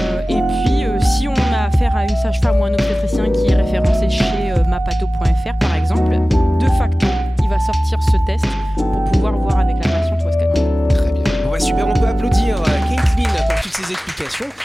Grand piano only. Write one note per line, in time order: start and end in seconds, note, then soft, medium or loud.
0.00 0.12 F3 medium
0.00 0.13 A3 medium
0.00 0.13 C4 medium
0.00 0.13 D#4 medium
0.00 0.13 G4 medium
0.29 0.56 F3 medium
0.29 0.56 A3 medium
0.29 0.56 C4 medium
0.29 0.56 D#4 medium
0.29 0.57 F4 medium
0.65 1.60 G3 medium
0.65 1.60 A3 medium
0.65 1.60 B3 medium
0.65 1.60 D4 medium
0.65 1.61 G4 medium
3.12 3.38 F#3 medium
3.12 3.39 A3 medium
3.12 3.39 B3 medium
3.12 3.39 D4 medium
3.12 3.40 G4 medium
3.48 4.43 D#3 medium
3.48 4.42 F#3 medium
3.48 4.42 A3 medium
3.48 4.43 B3 medium
3.48 4.43 F#4 medium
5.95 6.21 F#3 medium
5.95 6.21 A3 medium
5.95 6.21 B3 medium
5.95 6.22 D#4 medium
5.95 6.22 F#4 medium
6.30 7.25 G3 medium
6.30 7.25 B3 medium
6.30 7.25 D4 medium
6.30 7.25 E4 medium
6.30 7.26 G4 medium
8.77 9.03 F#3 medium
8.77 9.03 B3 medium
8.77 9.03 D4 medium
8.77 9.04 E4 medium
8.77 9.04 A4 medium
9.12 10.07 G3 medium
9.12 10.07 C4 medium
9.12 10.07 D4 medium
9.12 10.08 E4 medium
9.12 9.22 A4 medium
9.21 10.11 B4 medium
10.54 11.42 F#3 medium
10.54 11.42 C4 medium
10.54 11.43 D4 medium
10.54 11.43 E4 medium
10.54 11.43 A4 medium
11.59 11.85 F#3 medium
11.59 11.86 C4 medium
11.59 11.86 D4 medium
11.59 11.86 E4 medium
11.59 11.87 A4 medium
11.94 12.90 F#3 medium
11.94 12.89 G3 medium
11.94 12.89 B3 medium
11.94 12.90 D4 medium
11.94 12.90 A4 medium